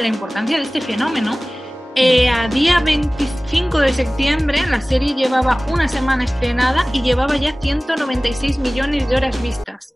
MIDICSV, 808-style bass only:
0, 0, Header, 1, 2, 480
1, 0, Start_track
1, 0, Key_signature, -5, "minor"
1, 0, Tempo, 340909
1, 1148, Time_signature, 4, 2, 24, 8
1, 13573, End_track
2, 0, Start_track
2, 0, Title_t, "808-style bass"
2, 0, Program_c, 0, 38
2, 0, Note_on_c, 0, 32, 106
2, 1129, Note_off_c, 0, 32, 0
2, 1144, Note_on_c, 0, 34, 101
2, 1625, Note_on_c, 0, 37, 97
2, 1646, Note_off_c, 0, 34, 0
2, 1867, Note_on_c, 0, 32, 106
2, 1888, Note_off_c, 0, 37, 0
2, 2107, Note_off_c, 0, 32, 0
2, 3066, Note_on_c, 0, 34, 101
2, 3284, Note_off_c, 0, 34, 0
2, 3787, Note_on_c, 0, 32, 100
2, 4969, Note_off_c, 0, 32, 0
2, 4987, Note_on_c, 0, 34, 96
2, 5468, Note_on_c, 0, 37, 94
2, 5490, Note_off_c, 0, 34, 0
2, 5710, Note_on_c, 0, 32, 107
2, 5731, Note_off_c, 0, 37, 0
2, 6890, Note_off_c, 0, 32, 0
2, 6908, Note_on_c, 0, 34, 107
2, 7124, Note_off_c, 0, 34, 0
2, 7628, Note_on_c, 0, 32, 103
2, 8809, Note_off_c, 0, 32, 0
2, 8829, Note_on_c, 0, 34, 103
2, 9307, Note_on_c, 0, 37, 89
2, 9328, Note_off_c, 0, 34, 0
2, 9550, Note_on_c, 0, 32, 104
2, 9571, Note_off_c, 0, 37, 0
2, 10269, Note_on_c, 0, 29, 87
2, 10290, Note_off_c, 0, 32, 0
2, 10730, Note_off_c, 0, 29, 0
2, 10748, Note_on_c, 0, 32, 99
2, 10965, Note_off_c, 0, 32, 0
2, 11469, Note_on_c, 0, 30, 104
2, 12650, Note_off_c, 0, 30, 0
2, 12669, Note_on_c, 0, 32, 98
2, 13148, Note_on_c, 0, 36, 96
2, 13169, Note_off_c, 0, 32, 0
2, 13389, Note_on_c, 0, 30, 105
2, 13410, Note_off_c, 0, 36, 0
2, 13573, Note_off_c, 0, 30, 0
2, 13573, End_track
0, 0, End_of_file